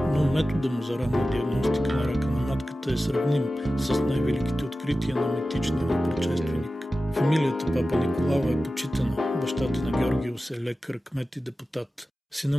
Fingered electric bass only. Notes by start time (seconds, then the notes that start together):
0.13 F1
0.39 G#1
1.02 G1
1.14 G1
1.28 G#1
1.53 C2
1.64 D2
1.78 C#2
1.89 D2
2.14 D2
2.39 C2
2.89 A1
3.65 C#2
3.90 D2
4.15 D2
4.40 A#1
4.91 A1
5.55 A1
5.66 D#2
5.80 E2
5.92 F2
6.17 F2
6.42 D#2
6.92 G#1
7.67 E2
7.93 F2
8.18 F2
8.43 D#2
8.93 C2
9.57 C2
9.68 A#1
9.82 B1
9.94 C2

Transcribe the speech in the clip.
но метода му за ранна диагностика на рака на матката е сравним с най-великите открития на митичния му предшественик. Фамилията папа Николао е почитана, бащата на Георгиос е лекар, кмет и депутат. Сина